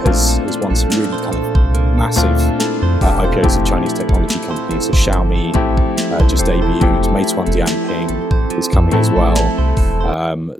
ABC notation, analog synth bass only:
X:1
M:4/4
L:1/16
Q:"Swing 16ths" 1/4=71
K:F
V:1 name="Analog synth bass" clef=bass
B,,,2 z B,,, z2 C,, C,,3 D,,2 z F,, E,,,2 | F,,,2 z F,,, z2 G,,, G,,,3 A,,,2 z C,, E,,,2 | F,,,2 z F,,, z2 A,,, A,,, z F,, A,, A,,,2 C,, E,,,2 |]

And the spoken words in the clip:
has has won some really kind of massive uh, IPOs of Chinese technology companies. So Xiaomi uh, just debuted, Meituan Dianping is coming as well. Um,